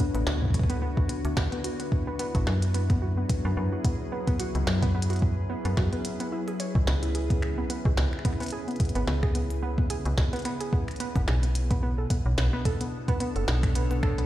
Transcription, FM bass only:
0.15 A1
0.27 D2
1.25 D2
1.37 D2
2.35 A1
2.47 F#2
3.45 F#2
3.57 F#2
4.55 C#2
4.67 F#2
5.65 F#2
5.77 F#2
6.75 C#2
6.87 C#2
7.85 C#2
7.97 C#2
8.95 G#1
9.08 C#2
10.06 C#2
10.18 C#2
11.16 G#1
11.28 B1
12.26 B1
12.38 B1
13.36 F#1
13.48 B1

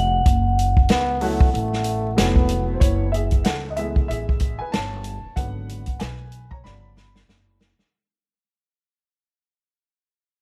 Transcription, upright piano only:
1.21 F#3 A3 B3 E4 F#4
2.16 F#3 A3 B3 E4 F#4
2.74 C5
2.80 E4 C#5
3.12 G#4 E5
3.44 A4 F#5
3.70 D#5
3.76 E3 G#3 A3 B3 G#4 E5
4.08 G#4 E5
4.59 B4 G#5
4.72 C#5 A5
5.36 D3 F#3 B3 B4 F#5
6.00 B4 G#5
6.51 C#5 A#5
6.64 C#3 F3 B3 D5 B5

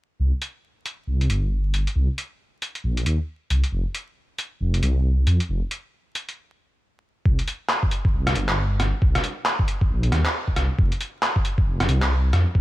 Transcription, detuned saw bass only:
0.20 C2
1.08 C2
1.30 G1
1.74 G1
1.96 C2
2.84 A#1
3.06 D#2
3.50 C2
3.72 F1
4.61 F1
4.83 C2
5.27 F2
5.49 F1
7.25 C2
8.14 C2
8.36 G1
8.80 G1
9.02 C2
9.90 A#1
10.12 D#2
10.56 C2
10.78 F1
11.67 F1
11.89 C2
12.33 F2
12.55 F1

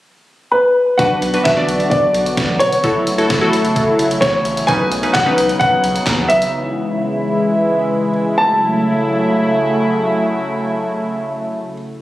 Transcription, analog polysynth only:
0.99 D4 F#4 B4
1.34 D4 F#4 B4
1.57 D4 F#4 D5
2.84 E4 F#4 A4
3.18 E4 F#4 A4
3.41 E4 F#4 A4
4.68 C#4 D#4 B4
5.03 C#4 D#4 B4
5.26 C#4 D#4 B4

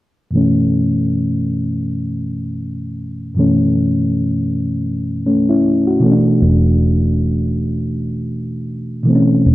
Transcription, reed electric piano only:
0.31 F#2 B2 E3
0.35 A3 C#4
3.35 F#2 B2 E3
3.39 A3 C#4
5.26 A3 C#4
5.49 C#4 E4
5.87 F#4
6.00 B2 E3 A3
6.05 C#4
6.12 D4
9.03 B2 E3 A3
9.09 C4
9.15 C#4

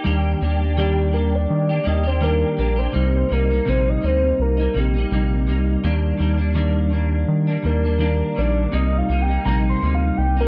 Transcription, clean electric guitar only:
0.04 D#3 G3 A#3 D4 G4
0.41 G3 A#3 D4 G4
0.60 A#3 D4 G4
0.77 D#3 G3 A#3 D4 G4
1.11 G3 A#3 D4
1.16 G4
1.69 A#3 D4 G4
1.84 G3 A#3 D4 G4
2.03 D4 G4
2.07 A#3
2.21 D#3 G3 A#3 D4 G4
2.57 G3 A#3 D4 G4
2.76 A#3 D4 G4
2.92 C3 G3 A#3 D#4
3.29 C3 G3 A#3 D#4
3.50 G3 A#3 D#4
3.65 C3 G3 A#3 D#4
4.01 C3 G3 A#3 D#4
4.57 G3 A#3 D#4
4.74 C3 G3 A#3 D#4
4.94 A#3 D#4
4.98 G3
5.11 C3 G3 A#3 D#4
5.47 C3 G3 A#3 D#4
5.84 D#3 G3 A#3 D4
6.18 D#3 G3 A#3 D4
6.37 G3 A#3 D4
6.54 D#3 G3 A#3 D4
6.90 D#3 G3 A#3 D4
7.47 G3 A#3 D4
7.63 D#3 G3 A#3
7.67 D4
7.83 G3 A#3 D4
7.98 D#3 G3 A#3 D4
8.35 D#3 G3 A#3 D4
8.72 C3 G3 A#3 D#4
9.09 C3 G3 A#3 D#4
9.28 G3 A#3 D#4
9.45 C3 G3 A#3 D#4
9.81 C3 G3 A#3
9.85 D#4
10.37 G3 A#3 D#4

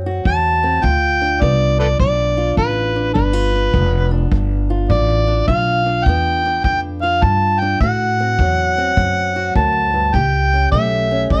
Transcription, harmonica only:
0.27 A5
0.84 G5
1.41 D5
1.79 A4 B4 D5
2.00 D5
2.58 B4
3.14 B4
4.90 D5
5.48 F5
6.05 G5
6.64 G5
7.02 F5
7.23 A5
7.59 G5
7.81 F#5
9.56 A5
10.14 G5
10.72 E5
11.32 E5

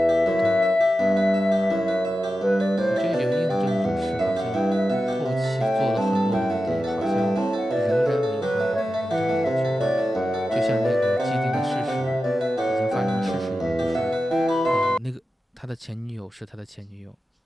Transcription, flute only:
Already playing: E5
2.43 B4
2.61 D5
2.78 C5
2.98 E5
3.13 D5
3.49 G5
3.68 E5
3.85 F#5
4.20 E5
4.40 F#5
4.56 G5
4.75 E5
4.92 F#5
5.26 E5
5.61 G5
5.98 A5
6.33 G5
6.51 F#5
6.67 E5
6.86 F#5
7.03 G5
7.37 A5
7.57 F#5
7.72 D5
7.91 B4
8.06 A4
8.41 B4
8.75 C#5
8.94 E5
9.11 F#5
9.44 E5
9.79 D5
10.14 F#5
10.49 E5
10.83 D5
11.17 F#5
11.53 G5
11.86 F#5
12.06 E5
12.22 D5
12.40 E5
12.57 F#5
12.91 G5
13.60 E5
13.95 F#5
14.30 G5
14.49 B5
14.66 C6

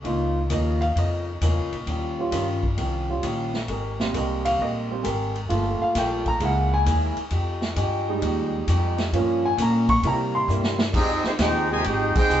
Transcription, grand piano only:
0.04 A#3 D#4 F4
0.53 D#5
0.81 F5
0.99 D#5
2.19 G3 C#4 F4
3.10 G3 C#4 F4
4.00 G3 A#3 C4
4.18 D#5
4.45 F5
4.62 D#5
4.90 G3 A#3 C4
5.49 A3 A#3 F4
5.82 F5
5.98 G5
6.28 A#5
6.41 G#3 A#3 E4 F#5
6.74 G#5
8.09 G3 G#3 D#4
9.13 F3 A#3 C#4
9.46 G#5
9.62 A#5
9.89 C#6
10.04 G3 A#3 E4 A#5
10.35 C6

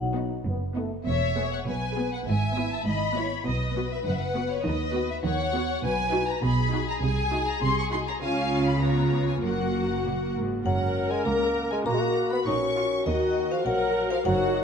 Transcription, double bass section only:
Already playing: B1
0.45 F#1
1.06 E1
1.66 B1
2.27 G#1
2.86 G#1
3.46 B1
4.06 F#1
4.66 D#2
5.25 D#2
5.85 B1
6.43 B1
7.03 C2
7.63 C2
8.22 C#2
9.44 F#1
10.65 F#1
11.26 C#2
11.86 A#1
12.46 A#1
13.07 D#2
13.67 A#1
14.26 F#1

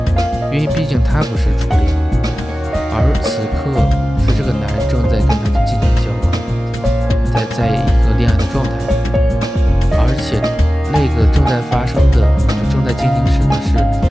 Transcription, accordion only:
Already playing: A#2 F3 C#4
1.72 D#3
1.86 A#3
2.50 F#4
2.65 F5
3.77 C#3
4.35 G#3
4.66 D#4
5.82 A#2
6.80 F3
7.01 C#4
9.93 D#3
10.16 A#3 F5
10.86 F#4
11.97 C#3
12.19 D#4
12.35 G#3
14.03 A#2

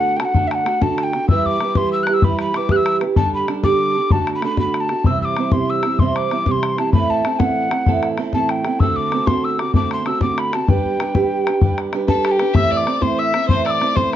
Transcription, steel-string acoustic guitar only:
Already playing: D3 A3 D4 F#4 A4
0.18 D4 F#4 A4
0.33 D3 A3 D4 F#4 A4
0.65 A3 D4 F#4 A4
0.81 D3 A3 D4 F#4 A4
1.14 D4 F#4 A4
1.30 E3 G3 E4 G4 B4
1.60 G3 E4 G4 B4
1.75 E3 G3 E4 G4 B4
2.07 E4 G4 B4
2.23 E3 G3 E4 G4 B4
2.54 G3 E4 G4 B4
2.70 E3 G3 E4 G4 B4
3.01 E4 G4 B4
3.17 D3 G3 D4 G4 A4
3.48 G3 D4 G4 A4
3.64 D3 G3 D4 G4 A4
3.96 D4 G4 A4
4.11 D3 A3 D4 F#4 A4
4.42 A3 D4 F#4 A4
4.57 D3 A3 D4 F#4 A4
4.89 D4 F#4 A4
5.05 C3 E3 G3 C4 E4 C5
5.37 G3 C4 E4 C5
5.53 C3 E3 G3 C4 E4 C5
5.83 G3 C4 E4 C5
6.00 C3 E3 G3 C4 E4 C5
6.31 G3 C4 E4 C5
6.46 C3 E3 G3 C4 E4 C5
6.77 G3 C4 E4 C5
6.93 A2 E3 A3 C4 E4 A4
7.26 C4 E4 A4
7.40 A2 E3 A3 C4 E4 A4
7.71 A3 C4 E4 A4
7.86 A2 E3 A3 C4 E4 A4
8.17 A3 C4 E4 A4
8.34 A2 E3 A3 C4 E4 A4
8.65 A3 C4 E4 A4
8.80 D3 A3 C4 F#4 A4
9.12 A3 C4 F#4 A4
9.28 D3 A3 C4 F#4 A4
9.59 C4 F#4 A4
9.74 D3 A3 C4 F#4 A4
10.04 A3 C4 F#4 A4
10.21 D3 A3 C4 F#4 A4
10.53 C4 F#4 A4
10.67 G3 D4 G4 B4
10.99 G3 D4 G4 B4
11.15 G3 D4 G4 B4
11.46 D4 G4 B4
11.61 G3 D4 G4 B4
11.93 G3 D4 G4 B4
12.07 G3 D4 G4 B4
12.39 D4 G4 B4
12.54 A2 E3 A3 C4 E4 C5
12.86 A3 C4 E4 C5
13.01 A2 E3 A3 C4 E4 C5
13.34 A3 C4 C5
13.49 A2 E3 A3 C4 E4 C5
13.81 A3 C4 E4 C5
13.96 A2 E3 A3 C4 E4 C5

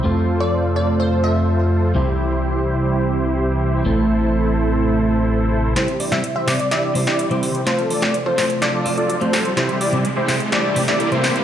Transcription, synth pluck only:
0.40 D5
0.76 D5
1.00 C5
1.24 E5
6.12 E5
6.36 E5
6.48 D5
6.59 D5
6.71 E5
8.02 D5
8.26 C5
8.38 C5

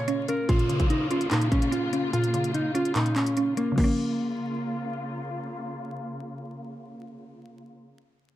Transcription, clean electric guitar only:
Already playing: C#5
0.29 A#4
0.49 F4
0.90 D#4
1.11 F4
1.31 D#4
1.52 C#4
1.72 F4
2.13 F4
2.55 D#4
2.75 F4
2.96 D#4
3.16 C#4
3.57 A#3
3.78 A#3

